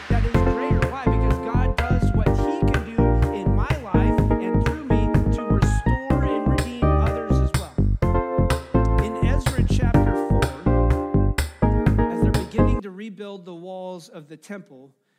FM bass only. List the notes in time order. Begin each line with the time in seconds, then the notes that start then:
0.10 G1
0.34 F1
0.70 F1
1.07 A1
1.54 F1
1.90 F1
2.02 G1
2.14 F1
2.26 G1
2.62 G1
2.98 A#1
3.46 G1
3.94 G#1
4.18 G#1
4.54 G#1
4.90 G1
5.14 G1
5.26 G#1
5.50 G#1
5.62 G#1
5.86 A#1
6.10 C2
6.46 C2
6.82 D2
7.30 C2
7.78 G1
8.02 F1
8.38 F1
8.74 A1
9.22 F1
9.58 F1
9.70 G1
9.82 F1
9.94 G1
10.30 G1
10.66 A#1
11.14 G1
11.62 G#1
11.86 G#1
12.22 G#1
12.58 G1